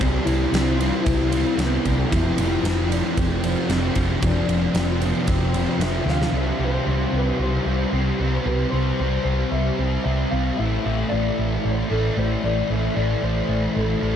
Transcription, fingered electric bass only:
0, 0, Header, 1, 2, 480
1, 0, Start_track
1, 0, Key_signature, 0, "major"
1, 0, Tempo, 528634
1, 8, Time_signature, 4, 2, 24, 8
1, 12853, End_track
2, 0, Start_track
2, 0, Title_t, "Fingered electric bass"
2, 0, Program_c, 0, 33
2, 4, Note_on_c, 0, 36, 100
2, 170, Note_off_c, 0, 36, 0
2, 235, Note_on_c, 0, 36, 90
2, 404, Note_off_c, 0, 36, 0
2, 476, Note_on_c, 0, 36, 93
2, 809, Note_off_c, 0, 36, 0
2, 970, Note_on_c, 0, 36, 96
2, 1297, Note_off_c, 0, 36, 0
2, 1434, Note_on_c, 0, 36, 98
2, 1602, Note_off_c, 0, 36, 0
2, 1685, Note_on_c, 0, 36, 89
2, 1849, Note_off_c, 0, 36, 0
2, 1925, Note_on_c, 0, 29, 99
2, 2089, Note_off_c, 0, 29, 0
2, 2164, Note_on_c, 0, 29, 92
2, 2328, Note_off_c, 0, 29, 0
2, 2388, Note_on_c, 0, 29, 96
2, 2722, Note_off_c, 0, 29, 0
2, 2882, Note_on_c, 0, 29, 93
2, 3212, Note_off_c, 0, 29, 0
2, 3351, Note_on_c, 0, 29, 91
2, 3519, Note_off_c, 0, 29, 0
2, 3596, Note_on_c, 0, 29, 87
2, 3762, Note_off_c, 0, 29, 0
2, 3834, Note_on_c, 0, 29, 93
2, 4001, Note_off_c, 0, 29, 0
2, 4063, Note_on_c, 0, 29, 83
2, 4234, Note_off_c, 0, 29, 0
2, 4301, Note_on_c, 0, 29, 90
2, 4638, Note_off_c, 0, 29, 0
2, 4790, Note_on_c, 0, 29, 92
2, 5123, Note_off_c, 0, 29, 0
2, 5259, Note_on_c, 0, 29, 92
2, 5431, Note_off_c, 0, 29, 0
2, 5501, Note_on_c, 0, 38, 88
2, 5673, Note_off_c, 0, 38, 0
2, 5744, Note_on_c, 0, 36, 89
2, 5906, Note_off_c, 0, 36, 0
2, 5985, Note_on_c, 0, 36, 81
2, 6146, Note_off_c, 0, 36, 0
2, 6235, Note_on_c, 0, 36, 88
2, 6393, Note_off_c, 0, 36, 0
2, 6473, Note_on_c, 0, 36, 83
2, 6632, Note_off_c, 0, 36, 0
2, 6712, Note_on_c, 0, 36, 88
2, 6872, Note_off_c, 0, 36, 0
2, 6952, Note_on_c, 0, 36, 78
2, 7112, Note_off_c, 0, 36, 0
2, 7196, Note_on_c, 0, 36, 84
2, 7355, Note_off_c, 0, 36, 0
2, 7440, Note_on_c, 0, 36, 84
2, 7598, Note_off_c, 0, 36, 0
2, 7679, Note_on_c, 0, 36, 90
2, 7837, Note_off_c, 0, 36, 0
2, 7923, Note_on_c, 0, 36, 77
2, 8080, Note_off_c, 0, 36, 0
2, 8170, Note_on_c, 0, 36, 83
2, 8325, Note_off_c, 0, 36, 0
2, 8398, Note_on_c, 0, 36, 84
2, 8557, Note_off_c, 0, 36, 0
2, 8641, Note_on_c, 0, 36, 87
2, 8799, Note_off_c, 0, 36, 0
2, 8886, Note_on_c, 0, 36, 83
2, 9043, Note_off_c, 0, 36, 0
2, 9130, Note_on_c, 0, 36, 93
2, 9286, Note_off_c, 0, 36, 0
2, 9373, Note_on_c, 0, 36, 86
2, 9528, Note_off_c, 0, 36, 0
2, 9620, Note_on_c, 0, 33, 92
2, 9772, Note_off_c, 0, 33, 0
2, 9857, Note_on_c, 0, 33, 82
2, 10011, Note_off_c, 0, 33, 0
2, 10099, Note_on_c, 0, 33, 87
2, 10252, Note_off_c, 0, 33, 0
2, 10341, Note_on_c, 0, 33, 88
2, 10493, Note_off_c, 0, 33, 0
2, 10579, Note_on_c, 0, 33, 85
2, 10732, Note_off_c, 0, 33, 0
2, 10816, Note_on_c, 0, 33, 82
2, 10970, Note_off_c, 0, 33, 0
2, 11051, Note_on_c, 0, 33, 91
2, 11207, Note_off_c, 0, 33, 0
2, 11294, Note_on_c, 0, 33, 82
2, 11449, Note_off_c, 0, 33, 0
2, 11532, Note_on_c, 0, 33, 85
2, 11688, Note_off_c, 0, 33, 0
2, 11775, Note_on_c, 0, 33, 80
2, 11930, Note_off_c, 0, 33, 0
2, 12011, Note_on_c, 0, 33, 84
2, 12167, Note_off_c, 0, 33, 0
2, 12244, Note_on_c, 0, 33, 85
2, 12403, Note_off_c, 0, 33, 0
2, 12497, Note_on_c, 0, 33, 92
2, 12652, Note_off_c, 0, 33, 0
2, 12732, Note_on_c, 0, 33, 78
2, 12853, Note_off_c, 0, 33, 0
2, 12853, End_track
0, 0, End_of_file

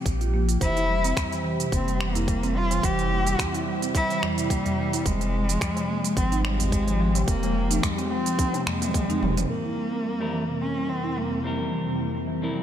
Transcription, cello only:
0, 0, Header, 1, 2, 480
1, 0, Start_track
1, 0, Tempo, 555556
1, 530, Time_signature, 4, 2, 24, 8
1, 10905, End_track
2, 0, Start_track
2, 0, Title_t, "Cello"
2, 0, Program_c, 0, 42
2, 529, Note_on_c, 0, 64, 115
2, 1215, Note_off_c, 0, 64, 0
2, 1495, Note_on_c, 0, 60, 82
2, 1734, Note_on_c, 0, 58, 95
2, 1747, Note_off_c, 0, 60, 0
2, 2221, Note_on_c, 0, 65, 100
2, 2234, Note_off_c, 0, 58, 0
2, 2458, Note_on_c, 0, 67, 103
2, 2471, Note_off_c, 0, 65, 0
2, 3174, Note_off_c, 0, 67, 0
2, 3419, Note_on_c, 0, 64, 111
2, 3654, Note_on_c, 0, 55, 104
2, 3667, Note_off_c, 0, 64, 0
2, 4373, Note_on_c, 0, 56, 107
2, 4386, Note_off_c, 0, 55, 0
2, 5333, Note_on_c, 0, 60, 97
2, 5346, Note_off_c, 0, 56, 0
2, 5568, Note_off_c, 0, 60, 0
2, 5573, Note_on_c, 0, 56, 100
2, 6257, Note_off_c, 0, 56, 0
2, 6290, Note_on_c, 0, 58, 102
2, 6764, Note_on_c, 0, 56, 85
2, 6777, Note_off_c, 0, 58, 0
2, 7002, Note_on_c, 0, 60, 102
2, 7015, Note_off_c, 0, 56, 0
2, 7477, Note_off_c, 0, 60, 0
2, 7482, Note_on_c, 0, 56, 87
2, 8172, Note_off_c, 0, 56, 0
2, 8202, Note_on_c, 0, 58, 91
2, 9171, Note_on_c, 0, 61, 90
2, 9184, Note_off_c, 0, 58, 0
2, 9408, Note_on_c, 0, 60, 90
2, 9421, Note_off_c, 0, 61, 0
2, 9653, Note_on_c, 0, 58, 86
2, 9666, Note_off_c, 0, 60, 0
2, 10022, Note_off_c, 0, 58, 0
2, 10905, End_track
0, 0, End_of_file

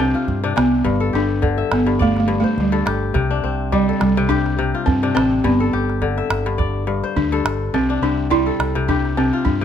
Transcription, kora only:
0, 0, Header, 1, 2, 480
1, 0, Start_track
1, 0, Key_signature, 0, "major"
1, 0, Tempo, 573066
1, 720, Time_signature, 4, 2, 24, 8
1, 8075, End_track
2, 0, Start_track
2, 0, Title_t, "Kora"
2, 0, Program_c, 0, 46
2, 0, Note_on_c, 0, 48, 83
2, 0, Note_on_c, 0, 55, 73
2, 0, Note_on_c, 0, 60, 62
2, 0, Note_on_c, 0, 62, 68
2, 0, Note_on_c, 0, 67, 70
2, 0, Note_on_c, 0, 69, 59
2, 122, Note_on_c, 0, 65, 63
2, 332, Note_off_c, 0, 62, 0
2, 356, Note_off_c, 0, 48, 0
2, 365, Note_on_c, 0, 48, 78
2, 367, Note_on_c, 0, 62, 67
2, 458, Note_off_c, 0, 48, 0
2, 468, Note_on_c, 0, 48, 63
2, 509, Note_off_c, 0, 69, 0
2, 536, Note_off_c, 0, 60, 0
2, 707, Note_on_c, 0, 43, 86
2, 762, Note_off_c, 0, 48, 0
2, 762, Note_off_c, 0, 55, 0
2, 840, Note_on_c, 0, 69, 65
2, 936, Note_off_c, 0, 67, 0
2, 947, Note_on_c, 0, 67, 65
2, 1190, Note_on_c, 0, 50, 76
2, 1320, Note_on_c, 0, 76, 65
2, 1370, Note_off_c, 0, 65, 0
2, 1552, Note_off_c, 0, 43, 0
2, 1562, Note_on_c, 0, 43, 82
2, 1669, Note_on_c, 0, 74, 77
2, 1773, Note_off_c, 0, 62, 0
2, 1897, Note_off_c, 0, 43, 0
2, 1907, Note_on_c, 0, 43, 86
2, 1944, Note_off_c, 0, 69, 0
2, 2041, Note_on_c, 0, 72, 65
2, 2130, Note_off_c, 0, 67, 0
2, 2186, Note_off_c, 0, 76, 0
2, 2270, Note_off_c, 0, 43, 0
2, 2280, Note_on_c, 0, 43, 77
2, 2282, Note_on_c, 0, 69, 72
2, 2392, Note_on_c, 0, 67, 65
2, 2597, Note_off_c, 0, 74, 0
2, 2632, Note_on_c, 0, 48, 89
2, 2684, Note_off_c, 0, 43, 0
2, 2684, Note_off_c, 0, 50, 0
2, 2769, Note_on_c, 0, 62, 68
2, 2879, Note_on_c, 0, 60, 68
2, 3036, Note_off_c, 0, 72, 0
2, 3119, Note_on_c, 0, 55, 77
2, 3253, Note_off_c, 0, 69, 0
2, 3256, Note_on_c, 0, 69, 66
2, 3486, Note_off_c, 0, 48, 0
2, 3496, Note_on_c, 0, 48, 89
2, 3575, Note_off_c, 0, 67, 0
2, 3599, Note_on_c, 0, 67, 79
2, 3831, Note_off_c, 0, 48, 0
2, 3841, Note_on_c, 0, 48, 85
2, 3974, Note_on_c, 0, 65, 64
2, 4175, Note_off_c, 0, 62, 0
2, 4203, Note_off_c, 0, 48, 0
2, 4211, Note_on_c, 0, 62, 67
2, 4213, Note_on_c, 0, 48, 78
2, 4315, Note_off_c, 0, 60, 0
2, 4318, Note_on_c, 0, 60, 62
2, 4360, Note_off_c, 0, 69, 0
2, 4559, Note_on_c, 0, 43, 86
2, 4603, Note_off_c, 0, 48, 0
2, 4603, Note_off_c, 0, 55, 0
2, 4692, Note_on_c, 0, 69, 67
2, 4782, Note_off_c, 0, 67, 0
2, 4801, Note_on_c, 0, 67, 63
2, 5040, Note_on_c, 0, 50, 77
2, 5172, Note_on_c, 0, 76, 65
2, 5223, Note_off_c, 0, 65, 0
2, 5401, Note_off_c, 0, 43, 0
2, 5411, Note_on_c, 0, 43, 76
2, 5512, Note_on_c, 0, 74, 73
2, 5618, Note_off_c, 0, 62, 0
2, 5745, Note_off_c, 0, 43, 0
2, 5755, Note_on_c, 0, 43, 80
2, 5796, Note_off_c, 0, 69, 0
2, 5826, Note_off_c, 0, 60, 0
2, 5894, Note_on_c, 0, 72, 65
2, 5984, Note_off_c, 0, 67, 0
2, 6038, Note_off_c, 0, 76, 0
2, 6124, Note_off_c, 0, 43, 0
2, 6133, Note_on_c, 0, 43, 78
2, 6134, Note_on_c, 0, 69, 65
2, 6440, Note_off_c, 0, 74, 0
2, 6482, Note_on_c, 0, 48, 83
2, 6522, Note_off_c, 0, 43, 0
2, 6522, Note_off_c, 0, 50, 0
2, 6615, Note_on_c, 0, 62, 66
2, 6720, Note_on_c, 0, 60, 57
2, 6889, Note_off_c, 0, 72, 0
2, 6955, Note_on_c, 0, 55, 77
2, 7086, Note_off_c, 0, 69, 0
2, 7089, Note_on_c, 0, 69, 64
2, 7322, Note_off_c, 0, 48, 0
2, 7332, Note_on_c, 0, 48, 83
2, 7440, Note_on_c, 0, 67, 73
2, 7673, Note_off_c, 0, 48, 0
2, 7683, Note_on_c, 0, 48, 80
2, 7816, Note_on_c, 0, 65, 59
2, 8022, Note_off_c, 0, 62, 0
2, 8042, Note_off_c, 0, 48, 0
2, 8075, Note_off_c, 0, 55, 0
2, 8075, Note_off_c, 0, 60, 0
2, 8075, Note_off_c, 0, 65, 0
2, 8075, Note_off_c, 0, 67, 0
2, 8075, Note_off_c, 0, 69, 0
2, 8075, End_track
0, 0, End_of_file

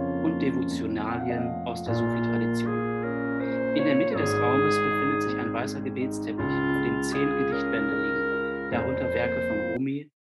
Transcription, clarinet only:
0, 0, Header, 1, 2, 480
1, 0, Start_track
1, 0, Key_signature, -5, "minor"
1, 0, Tempo, 782269
1, 1155, Time_signature, 6, 3, 24, 8
1, 1633, Tempo, 745342
1, 4513, Tempo, 800000
1, 6093, End_track
2, 0, Start_track
2, 0, Title_t, "Clarinet"
2, 0, Program_c, 0, 71
2, 0, Note_on_c, 0, 65, 76
2, 766, Note_off_c, 0, 65, 0
2, 1160, Note_on_c, 0, 65, 96
2, 1633, Note_on_c, 0, 68, 90
2, 1643, Note_off_c, 0, 65, 0
2, 1874, Note_on_c, 0, 70, 79
2, 1883, Note_off_c, 0, 68, 0
2, 2111, Note_on_c, 0, 72, 98
2, 2121, Note_off_c, 0, 70, 0
2, 2357, Note_on_c, 0, 73, 107
2, 2366, Note_off_c, 0, 72, 0
2, 2595, Note_on_c, 0, 68, 112
2, 2605, Note_off_c, 0, 73, 0
2, 3787, Note_off_c, 0, 68, 0
2, 4027, Note_on_c, 0, 65, 112
2, 4507, Note_on_c, 0, 68, 92
2, 4516, Note_off_c, 0, 65, 0
2, 4746, Note_on_c, 0, 70, 111
2, 4755, Note_off_c, 0, 68, 0
2, 5457, Note_off_c, 0, 70, 0
2, 5461, Note_on_c, 0, 72, 102
2, 6093, Note_off_c, 0, 72, 0
2, 6093, End_track
0, 0, End_of_file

